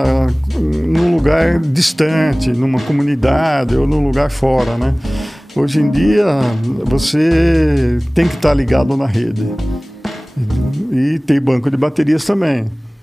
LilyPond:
<<
  \new Staff \with { instrumentName = "Analog polysynth" } { \time 4/4 \key des \major \tempo 4 = 66 r4. <f aes c' ees'>16 r8 <f aes c' ees'>16 <f aes c' ees'>16 r8. <f aes c' ees'>16 r16 | r4. <aes bes des' ees'>16 r8 <aes bes des' ees'>16 <aes bes des' ees'>16 r8. <aes bes des' ees'>16 r16 | r4. <f aes c' ees'>16 r8 <f aes c' ees'>16 <f aes c' ees'>16 r8. <f aes c' ees'>16 r16 | }
  \new Staff \with { instrumentName = "FM bass" } { \clef bass \time 4/4 \key des \major des,4 r16 aes,,16 des,16 r8. aes,,16 r8. des,16 r16 | ges,,4 r16 des,16 ges,,16 r8. ees,,16 r8. ges,,16 r16 | des,4 r16 aes,,16 des,16 r8. aes,,16 r8. des,16 r16 | }
  \new DrumStaff \with { instrumentName = "Drums" } \drummode { \time 4/4 hh16 hh16 hh16 hh16 <hh sn>16 hh16 hh16 hh16 hh16 hh16 hh16 hh16 <hh sn>16 hh16 hh16 hh16 | hh16 hh16 hh16 hh16 <hh sn>16 hh16 hh16 hh16 hh16 hh16 hh16 hh16 <hh sn>16 hh16 hh16 hh16 | hh16 hh16 hh16 hh16 <hh sn>16 hh16 hh16 hh16 hh16 hh16 hh16 hh16 <hh sn>16 hh16 hh16 hh16 | }
>>